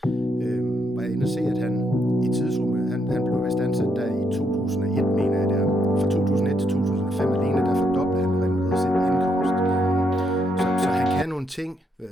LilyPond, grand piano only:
\new Staff \with { instrumentName = "Grand piano" } { \time 4/4 \key b \major \tempo 4 = 128 <b, fis b dis' fis'>2~ <b, fis b dis' fis'>8 <b, fis b dis' fis'>8 <b, fis b dis' fis'>4 | <b, fis b dis' fis'>2~ <b, fis b dis' fis'>8 <b, fis b dis' fis'>8 <b, fis b dis' fis'>4 | <g, a b d' g'>2~ <g, a b d' g'>8 <g, a b d' g'>8 <g, a b d' g'>4 | <g, a b d' g'>2~ <g, a b d' g'>8 r8. <g, a b d' g'>16 r8 |
<fis ais cis' fis'>2~ <fis ais cis' fis'>8 <fis ais cis' fis'>8 <fis ais cis' fis'>4 | <fis ais cis' fis'>2~ <fis ais cis' fis'>8 <fis ais cis' fis'>8 <fis ais cis' fis'>4 | }